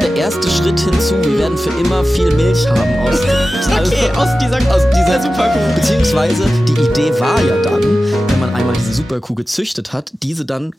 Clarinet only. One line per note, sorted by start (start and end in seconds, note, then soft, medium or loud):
0.03 0.32 A#4 medium
0.34 0.54 F#4 medium
0.52 0.80 F4 medium
0.81 1.00 F#4 medium
0.98 1.29 A#4 medium
1.28 1.45 G#4 medium
1.44 1.72 F#4 medium
1.73 1.92 F4 medium
1.91 2.17 G#4 medium
2.18 2.38 A4 medium
2.37 2.66 A#4 medium
2.65 2.82 C#5 medium
2.81 3.12 D#5 loud
3.11 3.24 B4 medium
3.27 3.44 C#5 medium
4.18 4.45 F#5 medium
4.49 4.65 A#4 medium
4.65 4.95 C#5 medium
4.93 5.11 F5 medium
5.09 5.40 F#5 medium
5.38 5.56 F5 medium
5.54 5.84 D#5 medium
5.86 6.02 C#5 medium
6.00 6.33 B4 medium
6.31 6.48 D#4 medium
6.47 6.75 F#4 medium
6.76 6.95 A#4 medium
6.93 7.22 B4 medium
7.23 7.41 G#4 medium
7.40 7.69 A#4 medium
7.69 8.26 G#4 medium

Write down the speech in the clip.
der erste Schritt hinzu. Wir werden für immer viel Milch haben aus, also Okay, aus dieser- aus dieser der Superkuh. Beziehungsweise die Idee war ja dann, wenn man einmal diese Superkuh gezüchtet hat, diese dann